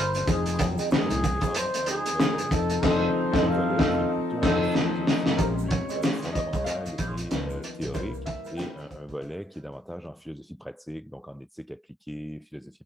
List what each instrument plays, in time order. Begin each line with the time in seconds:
Already playing: fingered electric bass G1, grand piano G3 C4 E4 A#4, clean electric guitar E4 A#4 C5, flugelhorn C5
0.14 muted clean electric guitar stroke, closed hi-hat, shaker
0.26 fingered electric bass F1, grand piano F3 C4 D#4 G#4, clean electric guitar D#4 G#4 C5, kick, closed hi-hat, shaker
0.30 flugelhorn G#4
0.46 muted clean electric guitar stroke, closed hi-hat, shaker
0.59 celesta G5, kick, closed hi-hat, shaker
0.78 clean electric guitar D#4 G#4 D#5, closed hi-hat, shaker
0.91 clean electric guitar D#4 G#4 C5, flugelhorn G#4, muted fingered electric bass stroke, snare, shaker
1.10 fingered electric bass C2, closed hi-hat, shaker
1.23 muted clean electric guitar stroke, kick, closed hi-hat, shaker
1.41 clean electric guitar D#4 G#4 C5, kick, closed hi-hat, shaker
1.54 flugelhorn C5, closed hi-hat, shaker
1.74 muted clean electric guitar stroke, closed hi-hat, shaker
1.86 clean electric guitar D#4 G#4 C5, flugelhorn G#4, closed hi-hat, shaker
2.06 muted clean electric guitar stroke, closed hi-hat, shaker
2.19 clean electric guitar D#4 G#4 C5, snare, shaker
2.38 closed hi-hat, shaker
2.51 fingered electric bass F1, grand piano F3 C4 D#4 A4, flugelhorn A4, muted clean electric guitar stroke, kick, closed hi-hat, shaker
2.69 muted clean electric guitar stroke, closed hi-hat, shaker
2.82 fingered electric bass F1, grand piano F3 C4 D#4 A4, clean electric guitar D#4 A4 C5, flugelhorn C5, kick, snare, crash
3.32 fingered electric bass F1, grand piano F3 C4 D#4 A4, clean electric guitar D#4 A4 D#5, kick, snare
3.49 flugelhorn F5
3.77 fingered electric bass F1, grand piano F3 C4 D#4 A4, clean electric guitar D#4 A4 C5, kick, snare
4.42 fingered electric bass F1, grand piano F3 C4 D#4 A4, clean electric guitar D#4 A4 C5, kick, snare, crash
4.75 snare
5.07 snare
5.26 snare
5.37 fingered electric bass A#1, grand piano C3 C#3 G#3 A#4, clean electric guitar F4 G#4 C#5, celesta G#5, kick, closed hi-hat, shaker
5.57 muted clean electric guitar stroke, shaker
5.68 grand piano C#5, muted clean electric guitar stroke, kick, closed hi-hat
5.89 clean electric guitar F4 G#4 D#5, closed hi-hat, shaker
6.02 clean electric guitar F4 G#4 C#5, snare, closed hi-hat, shaker
6.22 snare, closed hi-hat, shaker
6.32 grand piano D#5, celesta D#5, muted clean electric guitar stroke, muted fingered electric bass stroke, kick, closed hi-hat, shaker
6.53 fingered electric bass C2, clean electric guitar F4 G#4 C#5, kick, closed hi-hat, shaker
6.64 grand piano F5, closed hi-hat, shaker
6.85 muted clean electric guitar stroke, muted fingered electric bass stroke, closed hi-hat, shaker
6.98 fingered electric bass A#1, clean electric guitar F4 G#4 C#5, kick, closed hi-hat, shaker
7.17 muted clean electric guitar stroke, closed hi-hat, shaker
7.30 fingered electric bass C#2, grand piano D#3 F3 B3, clean electric guitar D#4 F4 B4, snare, closed hi-hat, shaker
7.50 shaker
7.63 closed hi-hat, shaker
7.80 fingered electric bass A#1, muted clean electric guitar stroke, closed hi-hat, shaker
7.93 fingered electric bass C2, grand piano E3 G3 A#3 C5, clean electric guitar E4 A#4 C5, kick, closed hi-hat, shaker
8.13 muted clean electric guitar stroke, shaker
8.26 grand piano E5, muted clean electric guitar stroke, kick, closed hi-hat
8.44 clean electric guitar E4 A#4 C5, closed hi-hat, shaker
8.57 clean electric guitar E4 A#4 C5, grand piano G5, snare, closed hi-hat, shaker
8.77 snare, shaker
8.90 celesta C5, muted clean electric guitar stroke, muted fingered electric bass stroke, kick, closed hi-hat, shaker
9.08 fingered electric bass C#2, clean electric guitar E4 A#4 C5, kick, closed hi-hat, shaker
9.20 grand piano E5, kick, closed hi-hat, shaker
9.41 muted clean electric guitar stroke, muted fingered electric bass stroke, shaker
9.53 fingered electric bass C2, clean electric guitar E4 A#4 C5, closed hi-hat, shaker
9.72 muted clean electric guitar stroke, kick, closed hi-hat, shaker
9.86 fingered electric bass A#1, clean electric guitar D#4 A4 B4, snare, shaker
9.98 clean electric guitar E4 A#4 C5
10.05 high tom, shaker
10.18 mid tom, shaker
10.36 fingered electric bass A#1, muted clean electric guitar stroke, floor tom, shaker